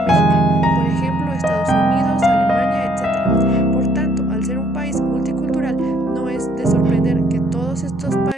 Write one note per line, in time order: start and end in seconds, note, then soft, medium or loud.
0.00 0.09 C3 soft
0.00 0.11 E3 soft
0.00 0.11 G3 soft
0.00 0.12 A#3 medium
0.00 0.13 E5 medium
0.00 0.12 F5 medium
0.05 3.27 F2 soft
0.05 1.66 C3 soft
0.05 0.66 G#5 loud
0.12 3.30 D#3 soft
0.12 3.32 G#3 medium
0.63 1.46 A#5 medium
1.44 1.68 D#5 medium
1.68 3.25 C3 soft
1.68 3.29 G3 soft
1.68 2.25 G5 medium
2.22 2.49 F5 medium
2.49 3.06 D#5 medium
3.04 5.74 E5 medium
3.25 6.62 C2 soft
3.25 6.62 C3 soft
3.25 4.90 E3 soft
3.30 6.64 A#3 soft
4.92 6.63 E3 soft
4.92 6.64 G3 soft
4.92 5.48 C4 soft
5.50 5.94 C4 soft
5.79 6.33 E4 soft
6.07 6.51 G4 soft
6.36 6.80 A#4 soft
6.63 8.32 F2 soft
6.63 8.03 C3 soft
6.63 8.32 D#3 soft
6.63 8.32 G#3 soft
8.05 8.32 C3 soft
8.05 8.32 G3 soft
8.12 8.27 G4 medium